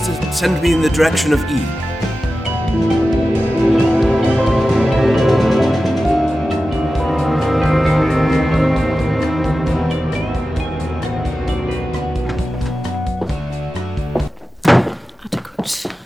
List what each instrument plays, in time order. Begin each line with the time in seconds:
Already playing: picked electric bass A1, overdriven electric guitar A3 D4, clean electric guitar A5
0.00 overdriven electric guitar F#4, snare, crash
0.07 twelve-string acoustic guitar A3 D4 F#4
0.20 picked electric bass D2, twelve-string acoustic guitar D3 E3 A3 D4 F#4, clean electric guitar A5, snare, crash
0.40 picked electric bass D2, twelve-string acoustic guitar E3 A3 D4 F#4, crash
0.63 picked electric bass F1, twelve-string acoustic guitar F2 C3 F3 A3 C4 F4, clean electric guitar C6, kick, crash
0.86 picked electric bass F1, twelve-string acoustic guitar F3 A3 C4 F4, kick
0.90 crash
0.97 twelve-string acoustic guitar F3 A3 C4 F4
1.03 snare
1.08 twelve-string acoustic guitar F2 C3 F3 A3 C4 F4, picked electric bass F2, crash
1.13 snare
1.18 twelve-string acoustic guitar F3 A3 C4 F4
1.30 picked electric bass F1, twelve-string acoustic guitar F3 A3 C4 F4, kick
1.35 pedal steel guitar A5, crash
1.43 twelve-string acoustic guitar F3 A3 C4 F4
1.55 picked electric bass D2, overdriven electric guitar C4, crash
1.60 pedal steel guitar F5
1.76 picked electric bass F1, twelve-string acoustic guitar F3 A3 C4 F4, crash
1.83 pedal steel guitar A5
1.88 twelve-string acoustic guitar F3 A3 C4 F4
2.00 picked electric bass A1, twelve-string acoustic guitar F2 C3 F3 A3 C4 F4, snare, crash
2.04 pedal steel guitar G5
2.11 twelve-string acoustic guitar F3 A3 C4 F4
2.22 picked electric bass E1, overdriven electric guitar E2, twelve-string acoustic guitar E3 G3 B3 E4, kick, crash
2.45 picked electric bass E1, twelve-string acoustic guitar E2 B2 E3 G3 B3 E4, clean electric guitar B5, crash
2.68 picked electric bass E1, twelve-string acoustic guitar E3 G3 B3 E4, kick, crash
2.78 twelve-string acoustic guitar E3 G3 B3 E4, snare
2.90 picked electric bass E1, twelve-string acoustic guitar E2 B2 E3 G3 B3 E4, clean electric guitar G5, snare, crash
3.02 twelve-string acoustic guitar E3 G3 B3 E4
3.12 picked electric bass E1, twelve-string acoustic guitar E3 G3 B3 E4, clean electric guitar E5, kick, crash
3.24 twelve-string acoustic guitar E3 G3 B3 E4
3.35 picked electric bass E1, overdriven electric guitar B3, crash
3.57 picked electric bass B1, twelve-string acoustic guitar E3 G3 B3 E4, snare, crash
3.71 twelve-string acoustic guitar E3 G3 B3 E4
3.79 picked electric bass E1, twelve-string acoustic guitar E2 B2 E3 G3 B3, clean electric guitar F#5, snare, crash
3.84 twelve-string acoustic guitar E4
3.92 twelve-string acoustic guitar E3 G3 B3 E4
4.02 picked electric bass E1, twelve-string acoustic guitar E3 G3 C4, kick, crash
4.06 twelve-string acoustic guitar G4
4.23 picked electric bass E1, twelve-string acoustic guitar E3, clean electric guitar G5, crash
4.27 twelve-string acoustic guitar G3 C4 G4
4.46 picked electric bass E1, twelve-string acoustic guitar E3 G3 C4, kick, crash
4.51 twelve-string acoustic guitar G4
4.59 twelve-string acoustic guitar G3 C4 G4, snare
4.69 picked electric bass E2, twelve-string acoustic guitar E3, clean electric guitar F#5, snare, crash
4.73 twelve-string acoustic guitar G3 C4 G4
4.82 twelve-string acoustic guitar G3 C4 G4
4.92 picked electric bass C#2, twelve-string acoustic guitar E3 G3, clean electric guitar E5, kick, crash
4.96 twelve-string acoustic guitar C4 G4
5.06 twelve-string acoustic guitar G3 C4 G4
5.14 picked electric bass D2, clean electric guitar D5, snare
5.18 twelve-string acoustic guitar D3 A3 D4 F#4
5.27 snare
5.36 picked electric bass D2, twelve-string acoustic guitar D3 A3 D4, snare
5.40 twelve-string acoustic guitar F#4
5.50 twelve-string acoustic guitar D4 F#4, snare
5.54 twelve-string acoustic guitar A3
5.60 picked electric bass F#2, twelve-string acoustic guitar D3 A3 D4, snare
5.64 twelve-string acoustic guitar F#4
5.72 twelve-string acoustic guitar A3 D4 F#4, snare
5.83 twelve-string acoustic guitar D3 A3 D4 F#4, snare
5.95 snare
6.03 picked electric bass D2, overdriven electric guitar D3, kick, closed hi-hat
6.08 twelve-string acoustic guitar D3 A3 D4 F#4
6.28 twelve-string acoustic guitar D3 A3 D4, closed hi-hat
6.33 twelve-string acoustic guitar F#4
6.49 picked electric bass F#2, twelve-string acoustic guitar D3 A3 D4 F#4, clean electric guitar E5, cross-stick, closed hi-hat
6.71 picked electric bass D2, twelve-string acoustic guitar D3 A3 D4 F#4, clean electric guitar D5, kick, closed hi-hat
6.85 twelve-string acoustic guitar A3 D4 F#4
6.95 picked electric bass D2, twelve-string acoustic guitar D3 A3 D4 F#4, kick, closed hi-hat
7.05 twelve-string acoustic guitar A3 D4 F#4
7.17 twelve-string acoustic guitar D3 A3 D4 F#4, picked electric bass D3, closed hi-hat
7.38 picked electric bass A2, twelve-string acoustic guitar D3 A3 D4 F#4, closed hi-hat
7.42 cross-stick
7.62 picked electric bass G#1, clean electric guitar B4, kick, closed hi-hat
7.71 twelve-string acoustic guitar A3 D4 F#4
7.83 picked electric bass A1, twelve-string acoustic guitar A2 E3 A3 C#4 E4, clean electric guitar A4, kick, closed hi-hat
8.07 twelve-string acoustic guitar E3 A3 C#4 E4, closed hi-hat
8.29 picked electric bass C#2, twelve-string acoustic guitar A2 E3 A3 C#4 E4, cross-stick, closed hi-hat
8.52 picked electric bass A1, twelve-string acoustic guitar E3 A3 C#4 E4, clean electric guitar C#5, kick, closed hi-hat
8.64 twelve-string acoustic guitar A3 C#4 E4
8.74 picked electric bass A1, twelve-string acoustic guitar E3 A3 C#4 E4, kick, closed hi-hat
8.88 twelve-string acoustic guitar A3 C#4 E4
8.96 picked electric bass A2, twelve-string acoustic guitar E3 A3 C#4 E4, kick, closed hi-hat
9.19 picked electric bass E2, twelve-string acoustic guitar A2 E3 A3 C#4 E4, cross-stick, closed hi-hat
9.44 picked electric bass D2, kick, closed hi-hat
9.54 twelve-string acoustic guitar A3 C#4 E4
9.66 picked electric bass E1, twelve-string acoustic guitar E2 B2 E3 G#3 B3 E4, kick, closed hi-hat
9.89 twelve-string acoustic guitar E3 G#3 B3 E4, clean electric guitar D5, closed hi-hat
10.12 picked electric bass G#1, twelve-string acoustic guitar E2 B2 E3 G#3 B3 E4, clean electric guitar E5, cross-stick, closed hi-hat
10.35 picked electric bass E1, twelve-string acoustic guitar E3 G#3 B3 E4, kick, closed hi-hat
10.44 twelve-string acoustic guitar E3 G#3 B3 E4
10.56 picked electric bass E1, twelve-string acoustic guitar E3 G#3 B3, clean electric guitar G#5, kick, closed hi-hat
10.61 twelve-string acoustic guitar E4
10.70 twelve-string acoustic guitar E3 G#3 B3 E4
10.80 picked electric bass E2, twelve-string acoustic guitar E3 G#3 B3 E4, closed hi-hat
11.02 picked electric bass A1, twelve-string acoustic guitar E2 B2 E3 G#3 B3 E4, clean electric guitar F#5, cross-stick, closed hi-hat
11.25 picked electric bass B1, twelve-string acoustic guitar B2 F#3 B3 D4 F#4, kick, closed hi-hat
11.48 picked electric bass B1, clean electric guitar D5, kick, closed hi-hat
11.68 twelve-string acoustic guitar F#3 B3 D4, clean electric guitar B4, closed hi-hat
11.73 twelve-string acoustic guitar F#4
11.93 picked electric bass D2, twelve-string acoustic guitar B2 F#3 D4, cross-stick, closed hi-hat
11.97 twelve-string acoustic guitar B3 F#4
12.15 picked electric bass B1, twelve-string acoustic guitar F#3 B3 D4 F#4, kick, closed hi-hat
12.27 twelve-string acoustic guitar B3 D4 F#4
12.37 picked electric bass B1, twelve-string acoustic guitar F#3 B3 D4 F#4, kick, closed hi-hat
12.49 twelve-string acoustic guitar B3 D4 F#4
12.60 picked electric bass B2, twelve-string acoustic guitar F#3 B3 D4 F#4, kick, closed hi-hat
12.84 picked electric bass F#2, twelve-string acoustic guitar B2 F#3 B3 D4 F#4, cross-stick, closed hi-hat
13.06 picked electric bass F#2, kick, closed hi-hat
13.17 twelve-string acoustic guitar B3 D4 F#4
13.27 picked electric bass D2, twelve-string acoustic guitar D3 A3 D4 F#4, kick, closed hi-hat
13.32 overdriven electric guitar D4 F#4
13.50 twelve-string acoustic guitar D3 A3 D4 F#4, closed hi-hat
13.74 picked electric bass F#2, twelve-string acoustic guitar D3 A3 D4 F#4, cross-stick, closed hi-hat
13.96 picked electric bass D2, twelve-string acoustic guitar D3 A3 D4 F#4, kick, closed hi-hat
14.07 twelve-string acoustic guitar A3 D4 F#4
14.20 picked electric bass D2, twelve-string acoustic guitar D3 A3 D4 F#4, kick, closed hi-hat